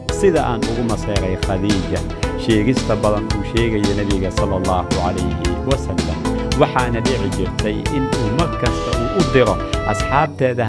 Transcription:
0.09 fm bass E1, analog synth pad E3 E4 G#4 B4, synth keys E4 G#4 B4, synth arpeggio sound G#4, kick, closed hi-hat
0.36 fm bass E1, synth arpeggio sound E4, closed hi-hat
0.62 fm bass E1, synth arpeggio sound D4, snare, closed hi-hat
0.76 synth arpeggio sound E4
0.89 fm bass E1, closed hi-hat
1.03 synth arpeggio sound E4
1.16 fm bass E1, synth arpeggio sound G#4, kick, closed hi-hat
1.43 fm bass E1, synth arpeggio sound A4, kick, closed hi-hat
1.69 fm bass E1, synth arpeggio sound G#4, snare, closed hi-hat
1.83 synth arpeggio sound E4
1.96 fm bass E1, closed hi-hat
2.10 synth arpeggio sound E4
2.23 fm bass E1, analog synth pad C3 A3 B4, synth keys C4 A4 B4, synth arpeggio sound A4, kick, closed hi-hat
2.50 fm bass E1, synth arpeggio sound E4, closed hi-hat
2.77 fm bass E1, synth arpeggio sound D4, snare, closed hi-hat
2.90 synth arpeggio sound E4
3.03 fm bass E1, closed hi-hat
3.17 synth arpeggio sound E4
3.30 fm bass E1, synth arpeggio sound G#4, kick, closed hi-hat
3.57 fm bass E1, synth arpeggio sound A4, kick, closed hi-hat
3.84 fm bass E1, synth arpeggio sound G#4, snare, closed hi-hat
3.97 synth arpeggio sound E4
4.11 fm bass E1, kick, closed hi-hat
4.24 synth arpeggio sound E4
4.37 fm bass D2, analog synth pad D3 C4 F4, synth keys D4 F4 C5, synth arpeggio sound A4, kick, closed hi-hat
4.64 fm bass D2, synth arpeggio sound F4, closed hi-hat
4.91 fm bass D2, synth arpeggio sound E4, snare, closed hi-hat
5.04 synth arpeggio sound F4
5.18 fm bass D2, closed hi-hat
5.31 synth arpeggio sound F4
5.45 fm bass D2, synth arpeggio sound G#4, kick, closed hi-hat
5.71 fm bass D2, synth arpeggio sound A4, kick, closed hi-hat
5.98 fm bass D2, synth arpeggio sound G#4, snare, closed hi-hat
6.12 synth arpeggio sound E4
6.25 fm bass A1, analog synth pad C3 A3 B4, synth keys C4 A4 B4, closed hi-hat
6.38 synth arpeggio sound E4
6.52 synth arpeggio sound A4, kick, closed hi-hat
6.79 fm bass A1, synth arpeggio sound E4, closed hi-hat
7.05 fm bass A1, synth arpeggio sound D4, snare, closed hi-hat
7.19 synth arpeggio sound E4
7.32 fm bass A1, closed hi-hat
7.46 synth arpeggio sound E4
7.59 fm bass A1, synth arpeggio sound G#4, kick, closed hi-hat
7.86 fm bass A1, analog synth lead A4, synth arpeggio sound A4, kick, closed hi-hat
8.12 fm bass A1, synth arpeggio sound G#4, analog synth lead B4, snare, closed hi-hat
8.26 synth arpeggio sound E4
8.39 fm bass A1, analog synth lead D5, kick, closed hi-hat
8.53 synth arpeggio sound E4
8.66 fm bass E1, synth keys E4 G#4 B4, synth arpeggio sound G#4, kick, crash
8.93 fm bass E1, synth arpeggio sound E4, analog synth lead E5, kick, closed hi-hat
9.20 fm bass E1, synth arpeggio sound D4, analog synth lead D5, snare, closed hi-hat
9.33 synth arpeggio sound E4
9.46 fm bass G#1, closed hi-hat
9.60 synth arpeggio sound E4
9.73 fm bass E1, synth arpeggio sound G#4, analog synth lead E5, kick, closed hi-hat
10.00 fm bass E1, synth arpeggio sound A4, analog synth lead E5, kick, closed hi-hat

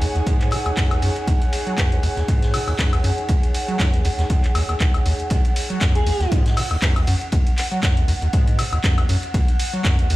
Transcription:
Already playing: analog synth pad D#4 G#4 C#5 G#5, ambient pad F#5
0.01 acid bass D#2, open hi-hat, ride
0.15 acid bass D#2, closed hi-hat
0.26 acid bass G#2, kick, closed hi-hat, ride
0.40 clap, closed hi-hat, ride
0.51 acid bass D#3, open hi-hat, ride, high woodblock
0.66 acid bass D#2, closed hi-hat, high woodblock
0.76 acid bass F#2, kick, snare, clap, closed hi-hat, ride
0.91 acid bass D#2, closed hi-hat, high woodblock
1.02 acid bass F#2, open hi-hat, ride
1.16 closed hi-hat, ride
1.27 acid bass D#2, kick, closed hi-hat, ride
1.42 closed hi-hat
1.52 open hi-hat, ride
1.67 acid bass F#3, closed hi-hat
1.78 acid bass F#2, kick, snare, clap, closed hi-hat, ride
1.92 acid bass D#2, closed hi-hat
2.03 acid bass D#2, open hi-hat, ride
2.17 acid bass D#2, snare, closed hi-hat
2.28 acid bass G#2, kick, closed hi-hat, ride
2.42 snare, closed hi-hat
2.54 acid bass D#3, open hi-hat, high woodblock
2.67 acid bass D#2, closed hi-hat, high woodblock
2.78 acid bass F#2, kick, snare, clap, closed hi-hat, ride
2.93 acid bass D#2, closed hi-hat, high woodblock
3.04 acid bass F#2, open hi-hat, ride
3.18 closed hi-hat
3.28 acid bass D#2, kick, closed hi-hat, ride
3.43 closed hi-hat
3.54 open hi-hat, ride
3.68 acid bass F#3, closed hi-hat
3.79 acid bass F#2, kick, snare, clap, closed hi-hat, ride
3.93 acid bass D#2, closed hi-hat
4.05 acid bass D#2, open hi-hat, ride
4.19 acid bass D#2, snare, closed hi-hat
4.30 acid bass G#2, kick, closed hi-hat, ride
4.43 clap, closed hi-hat, ride
4.55 acid bass D#2, open hi-hat, ride, high woodblock
4.69 acid bass D#2, closed hi-hat, high woodblock
4.80 acid bass D#2, kick, clap, closed hi-hat, ride
4.94 acid bass D#2, closed hi-hat, high woodblock
5.05 acid bass D#2, open hi-hat, ride
5.20 closed hi-hat
5.30 acid bass D#2, ambient pad F#5, kick, closed hi-hat, ride
5.45 closed hi-hat
5.56 open hi-hat, ride
5.70 acid bass F#3, closed hi-hat
5.81 acid bass F#2, kick, snare, clap, closed hi-hat, ride
5.95 acid bass D#2, digital synth lead G#4, closed hi-hat
6.06 acid bass D#2, open hi-hat, ride
6.20 acid bass D#2, snare, closed hi-hat
6.32 acid bass G#2, kick, closed hi-hat, ride
6.46 snare, closed hi-hat
6.56 acid bass D#3, open hi-hat, high woodblock
6.71 acid bass D#2, closed hi-hat, high woodblock
6.82 acid bass F#2, kick, snare, clap, closed hi-hat, ride
6.96 acid bass D#2, closed hi-hat, high woodblock
7.07 acid bass F#2, open hi-hat, ride
7.21 closed hi-hat
7.32 acid bass D#2, kick, closed hi-hat, ride
7.47 closed hi-hat
7.57 clap, open hi-hat, ride
7.72 acid bass F#3, closed hi-hat
7.83 acid bass F#2, kick, snare, clap, closed hi-hat, ride
7.97 acid bass D#2, closed hi-hat
8.08 acid bass D#2, open hi-hat, ride
8.22 acid bass D#2, closed hi-hat
8.33 acid bass G#2, kick, closed hi-hat, ride
8.47 closed hi-hat, ride
8.58 acid bass D#3, open hi-hat, ride, high woodblock
8.72 acid bass D#2, closed hi-hat, high woodblock
8.84 acid bass F#2, kick, snare, clap, closed hi-hat, ride
8.98 acid bass D#2, closed hi-hat, high woodblock
9.09 acid bass F#2, open hi-hat, ride
9.23 closed hi-hat, ride
9.34 acid bass D#2, kick, closed hi-hat, ride
9.48 closed hi-hat
9.59 open hi-hat, ride
9.73 acid bass F#3, closed hi-hat
9.84 acid bass F#2, kick, snare, clap, closed hi-hat, ride
9.99 acid bass D#2, closed hi-hat
10.10 acid bass D#2, open hi-hat, ride

